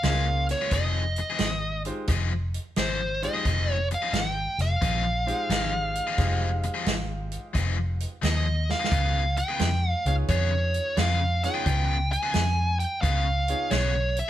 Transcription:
Already playing: lead electric guitar F5
0.03 fingered electric bass C#2, overdriven electric guitar A#2 G#3 C#4 F4, upright piano A#3 C#4 F4 G#4 C6, snare, closed hi-hat
0.28 muted overdriven electric guitar stroke
0.49 lead electric guitar C#5, snare, closed hi-hat
0.62 overdriven electric guitar A#2 G#3 C#4 F4
0.71 fingered electric bass F1, overdriven electric guitar F3 C4 D#4 G#4, lead electric guitar D#5, kick, snare, closed hi-hat
1.16 muted overdriven electric guitar stroke, closed hi-hat
1.30 overdriven electric guitar F3 C4 D#4 G#4
1.39 fingered electric bass G#1, snare, closed hi-hat
1.85 upright piano G#3 D#4 F4 G4 C5, closed hi-hat
2.08 fingered electric bass F1, overdriven electric guitar F3 C4 D#4 G#4, kick, snare, closed hi-hat
2.32 muted overdriven electric guitar stroke
2.54 closed hi-hat
2.76 fingered electric bass G#1, overdriven electric guitar F3 C4 D#4 G#4, lead electric guitar C5, snare, closed hi-hat
3.00 muted overdriven electric guitar stroke
3.22 upright piano G#3 D#4 F4 G4 C5, lead electric guitar D#5, closed hi-hat
3.34 overdriven electric guitar F3 C4 D#4 G#4
3.45 fingered electric bass F1, overdriven electric guitar F3 C4 D#4 G#4, kick, closed hi-hat
3.71 lead electric guitar C#5
3.91 lead electric guitar F5, muted overdriven electric guitar stroke, closed hi-hat
4.02 overdriven electric guitar F3 C4 D#4 G#4
4.13 fingered electric bass G#1, lead electric guitar F#5, snare, closed hi-hat
4.32 lead electric guitar G5
4.58 fingered electric bass F1, lead electric guitar F5, snare, closed hi-hat
4.81 fingered electric bass A#1, overdriven electric guitar F3 C4 D#4 G#4, kick, closed hi-hat
5.04 muted overdriven electric guitar stroke
5.26 upright piano G#3 D#4 F4 G4 C5, closed hi-hat
5.49 fingered electric bass G#1, overdriven electric guitar F3 C4 D#4 G#4, snare, closed hi-hat
5.73 muted overdriven electric guitar stroke
5.96 closed hi-hat
6.07 overdriven electric guitar F3 C4 D#4 G#4
6.18 fingered electric bass F1, overdriven electric guitar F3 C4 D#4 G#4, upright piano G#3 D#4 F4 G4 C5, kick, snare, closed hi-hat
6.63 muted overdriven electric guitar stroke, closed hi-hat
6.74 overdriven electric guitar F3 C4 D#4 G#4
6.86 fingered electric bass G#1, snare, closed hi-hat
7.32 closed hi-hat
7.54 fingered electric bass F1, overdriven electric guitar F3 C4 D#4 G#4, kick, snare, closed hi-hat
7.77 muted overdriven electric guitar stroke
8.00 closed hi-hat
8.22 fingered electric bass D#2, overdriven electric guitar F3 C4 D#4 G#4, lead electric guitar D#5, snare, closed hi-hat
8.46 muted overdriven electric guitar stroke
8.70 lead electric guitar F5, snare
8.79 overdriven electric guitar F3 C4 D#4 G#4
8.84 snare
8.92 fingered electric bass C#2, overdriven electric guitar C#3 B3 F4 G#4, kick, closed hi-hat
9.37 lead electric guitar G5, muted overdriven electric guitar stroke, closed hi-hat
9.49 overdriven electric guitar C#3 B3 F4 G#4
9.59 fingered electric bass F2, snare, closed hi-hat
9.91 lead electric guitar F5
10.05 fingered electric bass C#2, upright piano B3 D#4 F4 G#4 C#5, lead electric guitar F5, closed hi-hat
10.28 fingered electric bass F2, overdriven electric guitar C#3 B3 F4 G#4, lead electric guitar C#5, kick, closed hi-hat
10.51 muted overdriven electric guitar stroke
10.74 closed hi-hat
10.97 fingered electric bass F2, overdriven electric guitar C#3 B3 F4 G#4, lead electric guitar F5, snare, closed hi-hat
11.20 muted overdriven electric guitar stroke
11.43 upright piano B3 D#4 F4 G#4 C#5, lead electric guitar G5, snare, closed hi-hat
11.54 overdriven electric guitar C#3 B3 F4 G#4
11.65 fingered electric bass C#2, overdriven electric guitar C#3 B3 F4 G#4, kick, closed hi-hat
12.11 lead electric guitar G#5, muted overdriven electric guitar stroke, closed hi-hat
12.23 overdriven electric guitar C#3 B3 F4 G#4
12.34 fingered electric bass F2, snare, closed hi-hat
12.80 lead electric guitar G5, closed hi-hat
13.01 fingered electric bass C#2, overdriven electric guitar C#3 B3 F4 G#4, lead electric guitar F5, kick, closed hi-hat
13.25 muted overdriven electric guitar stroke
13.48 upright piano B3 D#4 F4 G#4 C#5, closed hi-hat
13.71 fingered electric bass B1, overdriven electric guitar C#3 B3 F4 G#4, lead electric guitar C#5, snare, closed hi-hat
13.95 muted overdriven electric guitar stroke
14.17 lead electric guitar E5, closed hi-hat

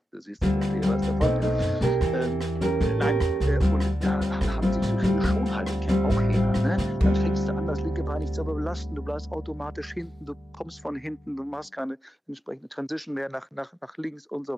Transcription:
0.41 upright bass D2, nylon-string guitar D3 G3 C4 F4, kick, snare
0.61 cross-stick, snare
0.82 nylon-string guitar G3 C4 F4, snare
1.01 kick, snare
1.21 upright bass B1, nylon-string guitar B2 A3 C4 D#4, kick, cross-stick, snare
1.41 nylon-string guitar A3 C4 D#4, snare
1.60 upright bass F#2, snare
1.81 upright bass B1, nylon-string guitar D4 G4 A#4, kick, snare
2.01 upright bass E2, nylon-string guitar E3, kick, cross-stick, snare
2.21 snare
2.41 cross-stick, snare
2.61 nylon-string guitar C#4 G4 A#4, kick, snare
2.81 upright bass A1, nylon-string guitar A3, kick, snare
3.01 nylon-string guitar C#4 G4 A#4, snare
3.20 upright bass E2, cross-stick, snare
3.40 upright bass C#2, kick, snare
3.60 upright bass D2, nylon-string guitar D3 G3 C4 F4, kick, snare
3.80 cross-stick, snare
4.00 nylon-string guitar G3 C4 F4, snare
4.21 kick, snare
4.41 upright bass A1, nylon-string guitar A2, kick, cross-stick, snare
4.62 nylon-string guitar G3 C4 F4, snare
4.82 upright bass A1, snare
5.03 upright bass D2, nylon-string guitar G3 C4 F4, kick, snare
5.24 upright bass D2, nylon-string guitar D3 G3 C4 F4, kick, cross-stick, snare
5.45 snare
5.66 cross-stick, snare
5.88 nylon-string guitar G3 C4 F4, kick, snare
6.10 upright bass A1, nylon-string guitar A2, kick, snare
6.32 nylon-string guitar G3 C4 F4, snare
6.54 upright bass A1, cross-stick, snare
6.78 upright bass D2, kick, snare
7.00 upright bass D2, nylon-string guitar D3 G3, kick, crash
7.04 nylon-string guitar C4 F4

